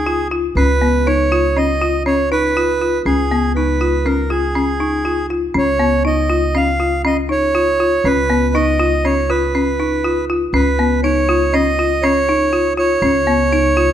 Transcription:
0.00 0.52 C#2 medium
0.00 0.28 G#4 medium
0.06 0.26 F4 medium
0.32 0.51 F4 medium
0.55 3.01 C#2 medium
0.55 0.76 C#4 medium
0.55 1.08 B4 medium
0.82 1.01 B3 medium
1.06 1.26 D#4 medium
1.06 1.58 C#5 medium
1.32 1.51 F4 medium
1.57 1.76 C#4 medium
1.57 2.03 D#5 medium
1.82 2.01 F4 medium
2.06 2.25 C#4 medium
2.06 2.30 C#5 medium
2.32 2.51 D#4 medium
2.32 3.02 B4 medium
2.57 2.76 F4 medium
2.82 3.00 F4 medium
3.05 5.51 C#2 medium
3.05 3.25 C#4 medium
3.05 3.52 G#4 medium
3.31 3.50 B3 medium
3.56 3.75 D#4 medium
3.56 4.07 B4 medium
3.81 4.00 F4 medium
4.05 4.25 C#4 medium
4.05 4.31 A#4 medium
4.30 4.50 F4 medium
4.30 5.26 G#4 medium
4.55 4.75 C#4 medium
4.80 4.99 D#4 medium
5.05 5.24 F4 medium
5.30 5.49 F4 medium
5.54 8.00 C#2 medium
5.54 5.74 C#4 medium
5.54 6.03 C#5 medium
5.79 5.99 B3 medium
6.05 6.24 D#4 medium
6.05 6.57 D#5 medium
6.30 6.49 F4 medium
6.55 6.74 C#4 medium
6.55 7.02 F5 medium
6.80 6.99 F4 medium
7.05 7.24 C#4 medium
7.05 7.17 D#5 medium
7.29 7.49 D#4 medium
7.29 8.08 C#5 medium
7.55 7.74 F4 medium
7.80 7.99 F4 medium
8.04 10.50 C#2 medium
8.04 8.24 C#4 medium
8.04 8.56 B4 medium
8.30 8.49 B3 medium
8.55 8.74 D#4 medium
8.55 9.06 D#5 medium
8.80 8.99 F4 medium
9.05 9.24 C#4 medium
9.05 9.30 C#5 medium
9.29 9.49 F4 medium
9.29 10.25 B4 medium
9.55 9.74 C#4 medium
9.80 9.99 D#4 medium
10.04 10.23 F4 medium
10.30 10.49 F4 medium
10.53 12.98 C#2 medium
10.53 10.73 C#4 medium
10.53 11.01 B4 medium
10.79 10.98 B3 medium
11.03 11.23 D#4 medium
11.03 11.55 C#5 medium
11.29 11.48 F4 medium
11.53 11.73 C#4 medium
11.53 12.05 D#5 medium
11.79 11.98 F4 medium
12.02 12.22 C#4 medium
12.02 12.73 C#5 medium
12.29 12.48 D#4 medium
12.53 12.72 F4 medium
12.78 12.97 F4 medium
12.78 13.93 C#5 medium
13.02 13.93 C#2 medium
13.02 13.22 C#4 medium
13.27 13.46 B3 medium
13.53 13.72 D#4 medium
13.77 13.93 F4 medium

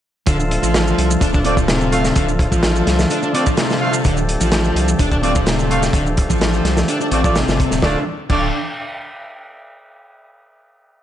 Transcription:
0.27 0.59 D1 medium
0.27 7.79 D3 medium
0.27 0.36 D3 medium
0.27 7.79 F3 medium
0.27 7.79 A3 medium
0.27 4.01 F4 medium
0.27 7.79 A4 medium
0.27 kick loud
0.27 closed hi-hat medium
0.27 shaker medium
0.40 shaker soft
0.51 closed hi-hat medium
0.63 0.95 A1 medium
0.63 1.09 F3 medium
0.63 closed hi-hat soft
0.63 shaker medium
0.74 snare loud
0.74 closed hi-hat medium
0.74 shaker medium
0.87 shaker soft
0.98 1.17 C2 loud
0.98 closed hi-hat medium
1.11 shaker medium
1.21 2.12 D1 loud
1.21 1.30 D4 medium
1.21 kick loud
1.21 closed hi-hat medium
1.21 shaker medium
1.34 1.39 D4 medium
1.34 kick loud
1.34 shaker soft
1.45 1.60 A3 medium
1.45 1.54 C4 medium
1.45 1.60 D4 medium
1.45 1.60 F4 medium
1.45 1.60 D5 medium
1.45 closed hi-hat medium
1.57 1.68 F3 medium
1.57 kick medium
1.57 shaker medium
1.68 2.15 C3 medium
1.68 snare loud
1.68 closed hi-hat medium
1.68 shaker medium
1.81 shaker soft
1.92 2.07 A3 medium
1.92 2.07 F4 medium
1.92 2.07 F5 medium
1.92 closed hi-hat medium
2.05 snare soft
2.05 shaker medium
2.16 2.48 D1 loud
2.16 2.25 D3 medium
2.16 kick medium
2.16 closed hi-hat medium
2.16 shaker medium
2.29 shaker soft
2.39 kick loud
2.39 closed hi-hat medium
2.52 2.83 A1 medium
2.52 2.98 F3 medium
2.52 kick medium
2.52 shaker medium
2.63 snare loud
2.63 closed hi-hat medium
2.63 shaker medium
2.76 shaker soft
2.87 3.06 C2 loud
2.87 snare soft
2.87 closed hi-hat medium
2.99 snare soft
2.99 shaker medium
3.10 3.19 D4 medium
3.10 closed hi-hat medium
3.10 shaker medium
3.23 3.28 D4 medium
3.23 shaker soft
3.34 3.48 A3 medium
3.34 3.43 C4 medium
3.34 3.49 D4 medium
3.34 3.49 F4 medium
3.34 3.49 D5 medium
3.34 closed hi-hat medium
3.46 3.57 F3 medium
3.46 kick loud
3.46 shaker medium
3.57 4.04 C3 medium
3.57 snare loud
3.57 closed hi-hat medium
3.57 shaker medium
3.70 snare medium
3.70 shaker soft
3.81 3.96 A3 medium
3.81 3.96 F4 medium
3.81 3.96 F5 loud
3.93 shaker medium
4.05 4.37 D1 loud
4.05 4.14 D3 medium
4.05 7.79 G4 medium
4.05 kick loud
4.05 closed hi-hat medium
4.05 shaker medium
4.17 shaker soft
4.29 closed hi-hat medium
4.41 4.72 A1 medium
4.41 4.87 F3 medium
4.41 closed hi-hat soft
4.41 shaker medium
4.52 snare loud
4.52 closed hi-hat medium
4.52 shaker medium
4.64 shaker soft
4.75 4.95 C2 loud
4.75 closed hi-hat medium
4.88 shaker medium
4.99 5.90 D1 loud
4.99 5.08 D4 medium
4.99 kick loud
4.99 closed hi-hat medium
4.99 shaker medium
5.12 5.17 D4 medium
5.12 kick medium
5.12 shaker soft
5.23 5.38 A3 medium
5.23 5.32 C4 medium
5.23 5.38 D4 medium
5.23 5.38 F4 medium
5.23 5.38 D5 medium
5.23 closed hi-hat medium
5.35 5.46 F3 medium
5.35 kick medium
5.35 shaker medium
5.47 5.93 C3 medium
5.47 snare loud
5.47 closed hi-hat medium
5.47 shaker medium
5.59 shaker soft
5.70 5.85 A3 medium
5.70 5.85 F4 medium
5.70 5.85 F5 medium
5.70 closed hi-hat medium
5.83 snare soft
5.83 shaker medium
5.93 6.26 D1 loud
5.93 6.03 D3 medium
5.93 kick loud
5.93 closed hi-hat medium
5.93 shaker medium
6.06 shaker soft
6.17 kick loud
6.17 closed hi-hat medium
6.30 6.61 A1 medium
6.30 6.76 F3 medium
6.30 kick medium
6.30 shaker medium
6.41 snare loud
6.41 closed hi-hat medium
6.41 shaker soft
6.54 shaker soft
6.64 6.84 C2 loud
6.64 snare soft
6.64 closed hi-hat medium
6.77 snare soft
6.77 shaker medium
6.88 6.97 D4 medium
6.88 closed hi-hat medium
6.88 shaker medium
7.01 7.06 D4 medium
7.01 shaker soft
7.11 7.44 A1 medium
7.11 7.23 A3 medium
7.11 7.21 C4 medium
7.11 7.23 D4 medium
7.11 7.23 F4 medium
7.11 7.23 D5 medium
7.11 closed hi-hat medium
7.24 7.35 F3 medium
7.24 7.38 A3 medium
7.24 7.38 D4 medium
7.24 7.38 F4 medium
7.24 7.38 D5 medium
7.24 kick medium
7.24 shaker medium
7.36 7.82 C3 medium
7.36 snare loud
7.36 closed hi-hat medium
7.36 shaker medium
7.48 7.67 G1 medium
7.48 snare medium
7.48 shaker soft
7.60 kick medium
7.60 closed hi-hat medium
7.71 7.81 D1 medium
7.71 snare soft
7.71 shaker medium
7.82 7.96 D1 loud
7.82 8.05 D3 medium
7.82 7.97 D3 medium
7.82 8.05 F3 medium
7.82 8.05 A3 medium
7.82 7.97 A3 medium
7.82 7.97 D4 medium
7.82 8.05 F4 medium
7.82 7.97 F4 medium
7.82 8.05 A4 medium
7.82 7.97 D5 medium
7.82 kick loud
7.82 snare medium
8.30 8.52 D1 loud
8.30 8.52 D3 medium
8.30 8.48 A3 medium
8.30 8.48 D4 medium
8.30 8.48 F4 medium
8.30 8.48 D5 medium
8.30 kick loud
8.30 crash medium

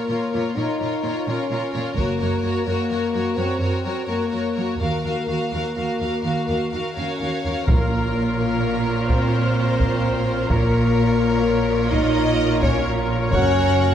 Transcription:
0.00 0.54 A#3 medium
0.07 0.18 A#2 soft
0.07 0.32 F4 soft
0.07 0.32 A#4 soft
0.07 0.32 C#5 soft
0.33 0.42 A#2 soft
0.33 0.56 F4 soft
0.33 0.55 A#4 soft
0.33 0.55 C#5 soft
0.56 0.65 A#2 soft
0.56 1.27 D#4 medium
0.56 0.79 F4 soft
0.56 0.79 A#4 soft
0.56 0.79 C#5 soft
0.80 0.89 A#2 soft
0.80 1.03 F4 soft
0.80 1.02 A#4 soft
0.80 1.02 C#5 soft
1.03 1.12 A#2 soft
1.03 1.26 F4 soft
1.03 1.26 A#4 soft
1.03 1.26 C#5 soft
1.27 1.35 A#2 soft
1.27 1.97 C#4 medium
1.27 1.50 F4 soft
1.27 1.49 A#4 soft
1.27 1.50 C#5 soft
1.50 1.59 A#2 soft
1.50 1.72 F4 soft
1.50 1.72 A#4 soft
1.50 1.72 C#5 soft
1.73 1.83 A#2 soft
1.73 1.96 F4 soft
1.73 1.94 A#4 soft
1.73 1.95 C#5 soft
1.96 2.19 F#1 medium
1.96 2.06 F#2 soft
1.96 2.65 A#3 medium
1.96 2.20 F#4 soft
1.96 2.18 A#4 soft
1.96 2.18 C#5 soft
1.96 taiko soft
2.19 2.28 F#2 soft
2.19 2.43 F#4 soft
2.19 2.41 A#4 soft
2.19 2.42 C#5 soft
2.42 2.52 F#2 soft
2.42 2.67 F#4 soft
2.42 2.64 A#4 soft
2.42 2.66 C#5 soft
2.65 2.75 F#2 soft
2.65 3.36 A#3 medium
2.65 2.90 F#4 soft
2.65 2.89 A#4 soft
2.65 2.91 C#5 soft
2.90 2.98 F#2 soft
2.90 3.13 F#4 soft
2.90 3.13 A#4 soft
2.90 3.12 C#5 soft
3.14 3.22 F#2 soft
3.14 3.37 F#4 soft
3.14 3.35 A#4 soft
3.14 3.35 C#5 soft
3.36 3.46 F#2 medium
3.36 4.08 C4 medium
3.36 3.60 F#4 soft
3.36 3.59 A#4 soft
3.36 3.60 C#5 soft
3.60 3.68 F#2 medium
3.60 3.84 F#4 soft
3.60 3.83 A#4 soft
3.60 3.83 C#5 soft
3.84 3.93 F#2 soft
3.84 4.07 F#4 soft
3.84 4.06 A#4 soft
3.84 4.05 C#5 soft
4.07 4.16 F#2 soft
4.07 4.78 A#3 medium
4.07 4.31 F#4 soft
4.07 4.29 A#4 soft
4.07 4.30 C#5 soft
4.30 4.40 F#2 soft
4.30 4.55 F#4 soft
4.30 4.53 A#4 soft
4.30 4.55 C#5 soft
4.54 4.65 F#2 soft
4.54 4.79 F#4 soft
4.54 4.77 A#4 soft
4.54 4.79 C#5 soft
4.78 5.02 D#2 soft
4.78 4.88 D#2 soft
4.78 6.79 A#3 medium
4.78 5.03 F#4 soft
4.78 5.02 A#4 soft
4.78 5.04 F5 soft
5.03 5.12 D#2 soft
5.03 5.26 F#4 soft
5.03 5.27 A#4 soft
5.03 5.28 F5 soft
5.27 5.36 D#2 soft
5.27 5.51 F#4 soft
5.27 5.50 A#4 soft
5.27 5.51 F5 soft
5.51 5.61 D#2 soft
5.51 5.74 F#4 soft
5.51 5.75 A#4 soft
5.51 5.75 F5 soft
5.75 5.84 D#2 soft
5.75 5.99 F#4 soft
5.75 5.97 A#4 soft
5.75 5.99 F5 soft
5.98 6.09 D#2 soft
5.98 6.22 F#4 soft
5.98 6.21 A#4 soft
5.98 6.22 F5 soft
6.22 6.33 D#2 soft
6.22 6.47 F#4 soft
6.22 6.45 A#4 soft
6.22 6.47 F5 soft
6.47 6.57 D#2 soft
6.47 6.70 F#4 soft
6.47 6.70 A#4 soft
6.47 6.71 F5 soft
6.71 6.82 D#2 soft
6.71 6.95 F#4 soft
6.71 6.95 A#4 soft
6.71 6.94 F5 soft
6.95 7.06 D#2 soft
6.95 7.64 C#4 soft
6.95 7.19 F#4 soft
6.95 7.18 A#4 soft
6.95 7.64 C#5 soft
6.95 7.19 F5 soft
7.19 7.29 D#2 soft
7.19 7.44 F#4 soft
7.19 7.42 A#4 soft
7.19 7.43 F5 soft
7.43 7.53 D#2 soft
7.43 7.68 F#4 soft
7.43 7.66 A#4 soft
7.43 7.68 F5 soft
7.67 10.47 A#1 soft
7.67 8.35 A#2 medium
7.67 10.47 A#2 soft
7.67 10.46 A#3 soft
7.67 8.38 A#3 medium
7.67 10.47 F4 soft
7.67 10.46 A#4 soft
7.67 8.37 A#4 medium
7.67 10.47 A#4 soft
7.67 10.46 C#5 soft
7.67 10.46 F5 soft
7.67 taiko medium
8.38 9.08 A#3 medium
8.38 9.08 A#4 soft
9.09 10.51 C4 medium
9.09 10.48 C5 medium
9.09 taiko medium
9.80 taiko medium
10.49 13.28 A#1 soft
10.49 13.28 A#2 soft
10.49 11.89 A#3 medium
10.49 13.94 A#3 soft
10.49 13.29 F4 medium
10.49 11.91 A#4 medium
10.49 13.94 A#4 medium
10.49 13.94 A#4 soft
10.49 13.28 C#5 medium
10.49 13.29 C#5 soft
10.49 taiko medium
11.91 12.61 D#4 medium
11.91 12.62 D#5 medium
11.91 taiko medium
12.61 12.85 C#4 medium
12.61 12.85 C#5 medium
12.61 taiko medium
13.31 13.94 F#1 medium
13.31 13.94 F#2 medium
13.31 13.94 C#4 loud
13.31 13.94 F#4 medium
13.31 13.94 C#5 medium
13.31 13.94 F#5 medium
13.31 taiko medium

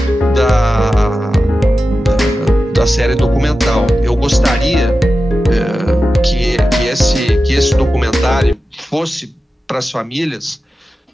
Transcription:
0.00 0.14 C2 medium
0.00 0.21 G#3 medium
0.00 0.55 C#4 medium
0.00 1.16 F4 medium
0.08 0.18 G#4 medium
0.21 0.44 C#2 medium
0.21 0.33 G#3 medium
0.21 0.77 G#3 medium
0.21 0.33 C#4 medium
0.21 0.33 F4 medium
0.21 0.33 G#4 medium
0.36 0.47 G#4 medium
0.49 0.85 G#1 loud
0.49 2.75 G#2 medium
0.49 0.61 C5 medium
0.49 kick loud
0.77 1.33 G#3 medium
0.77 0.83 D#4 soft
0.77 0.84 G#4 soft
0.77 0.90 A#4 medium
0.92 1.04 G#1 medium
0.92 1.03 G#3 medium
0.92 1.03 C4 medium
0.92 1.03 D#4 medium
0.92 1.03 G#4 medium
0.92 kick medium
1.06 1.62 C4 medium
1.34 1.58 D#2 medium
1.34 1.90 G#3 medium
1.34 1.40 D#4 soft
1.34 1.40 A#4 soft
1.34 1.46 A#4 medium
1.34 kick medium
1.49 1.60 G#3 medium
1.49 1.60 C4 medium
1.49 1.60 D#4 medium
1.49 1.60 G#4 medium
1.62 1.98 G#1 loud
1.62 1.78 A#3 medium
1.62 1.74 C5 medium
1.62 kick medium
1.78 2.18 C4 medium
1.91 2.46 G#3 medium
1.91 1.97 D#4 soft
1.91 1.97 G#4 soft
2.06 2.29 A#1 medium
2.06 2.16 G#3 medium
2.06 2.16 C4 medium
2.06 2.16 D#4 medium
2.06 2.17 G#4 medium
2.06 2.16 C5 medium
2.06 kick loud
2.19 3.04 C4 medium
2.19 2.31 G#4 medium
2.19 snare loud
2.19 clap loud
2.47 2.60 G#1 medium
2.47 2.59 G#3 medium
2.47 2.82 G#3 medium
2.47 2.59 C4 medium
2.47 2.59 D#4 medium
2.47 2.60 G#4 medium
2.47 2.59 A#4 medium
2.47 kick medium
2.76 3.11 A#1 loud
2.76 5.02 A#2 medium
2.76 2.88 A#4 loud
2.76 kick loud
3.04 3.10 C#4 soft
3.04 3.59 C#4 medium
3.04 3.10 F4 soft
3.04 3.16 A#4 medium
3.19 3.53 A#1 medium
3.19 3.30 A#3 medium
3.19 3.30 C4 medium
3.19 3.30 C#4 medium
3.19 3.30 F4 medium
3.19 3.30 C#5 medium
3.19 kick medium
3.32 3.88 F4 medium
3.60 3.84 G#1 medium
3.60 4.16 C#4 medium
3.60 3.67 C#4 soft
3.60 3.67 G#4 soft
3.60 3.73 A#4 medium
3.60 snare loud
3.60 clap medium
3.75 3.86 A#3 medium
3.75 3.86 C4 medium
3.75 3.86 C#4 medium
3.75 3.86 F4 medium
3.89 4.24 A#1 loud
3.89 4.45 F4 medium
3.89 4.01 A#4 medium
3.89 kick medium
4.17 4.23 C#4 soft
4.17 4.73 C#4 medium
4.17 4.23 F4 soft
4.32 4.66 G#1 loud
4.32 4.43 A#3 medium
4.32 4.43 C4 medium
4.32 4.43 C#4 medium
4.32 4.43 F4 medium
4.32 4.43 C5 medium
4.32 kick medium
4.45 5.34 F4 medium
4.45 snare loud
4.45 clap loud
4.61 4.71 C#5 medium
4.73 4.97 A#1 medium
4.73 4.86 A#3 medium
4.73 4.86 C4 medium
4.73 4.86 C#4 medium
4.73 5.08 C#4 medium
4.73 4.86 F4 medium
4.89 4.99 C5 medium
5.02 5.38 F1 loud
5.02 8.52 F3 medium
5.02 5.14 A#4 medium
5.02 kick loud
5.30 5.36 D#4 soft
5.30 5.86 D#4 medium
5.30 5.36 F4 soft
5.30 5.43 G#4 medium
5.45 5.56 F1 medium
5.45 5.56 G#3 medium
5.45 5.56 C4 medium
5.45 5.56 D#4 medium
5.45 5.56 F4 medium
5.45 5.56 A#4 medium
5.45 kick medium
5.59 6.15 F4 medium
5.87 6.17 C2 medium
5.87 5.93 D#4 soft
5.87 6.42 D#4 medium
5.87 5.93 F4 soft
5.87 5.99 C5 medium
6.02 6.13 G#3 medium
6.02 6.13 C4 medium
6.02 6.13 D#4 medium
6.02 6.13 F4 medium
6.15 6.51 F1 loud
6.15 6.72 F4 medium
6.15 6.27 C5 medium
6.15 kick medium
6.43 6.50 D#4 soft
6.43 6.99 D#4 medium
6.43 6.50 G#4 soft
6.58 6.82 G1 loud
6.58 6.69 G#3 medium
6.58 6.69 C4 medium
6.58 6.69 D#4 medium
6.58 6.69 F4 medium
6.58 6.69 D#5 medium
6.58 kick medium
6.58 cross-stick medium
6.72 7.85 F4 medium
6.72 6.84 D#5 medium
6.72 snare loud
6.72 clap loud
7.00 7.13 F1 medium
7.00 7.12 G#3 medium
7.00 7.12 C4 medium
7.00 7.12 D#4 medium
7.00 7.35 D#4 medium
7.00 7.12 F4 medium
7.00 7.12 C5 medium
7.00 kick medium
7.15 snare medium
7.29 7.64 C#2 loud
7.29 7.41 G#4 medium
7.29 kick loud
7.57 8.12 C#4 medium
7.57 7.63 F4 soft
7.57 7.63 G#4 soft
7.57 7.69 G#4 medium
7.72 8.06 C#2 medium
7.72 7.83 G#3 medium
7.72 7.83 C#4 medium
7.72 7.83 F4 medium
7.72 7.83 A#4 medium
7.72 7.82 C5 medium
7.72 kick medium
7.85 8.41 F4 medium
8.13 8.37 C2 medium
8.13 8.53 C#4 medium
8.13 8.19 F4 soft
8.13 8.20 G#4 soft
8.13 8.25 A#4 medium
8.13 snare loud
8.13 clap medium
8.28 8.39 G#3 medium
8.28 8.39 C#4 medium
8.28 8.39 F4 medium
8.28 8.39 G#4 medium
8.41 8.53 C#2 loud
8.41 8.53 F4 medium
8.41 8.53 G#4 medium
8.41 kick medium

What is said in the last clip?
da, da, da, série documental. Eu gostaria que, que, esse, que esse documentário fosse para as famílias